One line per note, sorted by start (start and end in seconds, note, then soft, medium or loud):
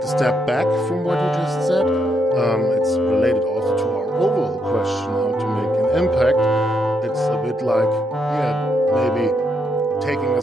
0.00 0.54 C4 medium
0.00 0.62 F4 medium
0.00 0.90 G4 medium
0.00 0.28 A4 medium
0.06 0.45 D3 loud
0.28 0.79 A4 medium
0.54 0.95 A2 medium
0.54 1.55 C4 medium
0.80 1.30 A4 medium
1.04 1.65 D3 loud
1.04 4.77 D4 medium
1.30 1.80 A4 medium
1.55 2.05 C4 medium
1.80 2.21 F2 medium
1.80 2.30 A4 medium
2.05 2.55 C4 medium
2.31 2.71 C3 medium
2.31 2.80 A4 medium
2.55 3.06 C4 medium
2.81 3.42 F2 medium
2.81 3.32 A4 medium
3.07 3.63 C4 medium
3.32 5.33 A4 medium
3.57 3.98 G2 medium
3.57 4.08 B3 medium
3.83 4.83 G4 medium
4.08 4.49 D3 medium
4.08 4.58 B3 medium
4.33 7.69 F4 medium
4.58 5.20 G2 loud
4.58 5.08 B3 medium
4.83 7.97 G4 medium
5.08 5.64 B3 medium
5.33 5.75 A2 medium
5.33 5.83 A4 medium
5.58 6.08 C4 medium
5.84 6.25 E2 medium
5.84 6.34 A4 medium
6.08 6.58 C4 medium
6.34 6.96 A2 loud
6.34 6.84 A4 medium
6.58 7.08 C4 medium
6.84 7.34 A4 medium
7.08 7.51 D3 medium
7.08 7.60 C4 medium
7.34 7.85 A4 medium
7.61 8.01 A2 medium
7.61 8.61 C4 medium
7.85 8.36 A4 medium
8.11 8.73 D3 loud
8.11 10.42 D4 medium
8.37 10.42 A4 medium
8.61 9.18 C4 medium
8.88 9.29 G2 medium
8.88 9.38 G4 medium
9.12 9.64 B3 medium
9.39 9.80 D3 medium
9.39 9.90 G4 medium
9.65 10.16 B3 medium
9.90 10.42 G2 medium
9.90 10.42 G4 medium
10.16 10.42 B3 medium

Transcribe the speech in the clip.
the step back from what you just said, um, it's related also to our overall question how to make an impact. It's a bit like, yeah, maybe taking a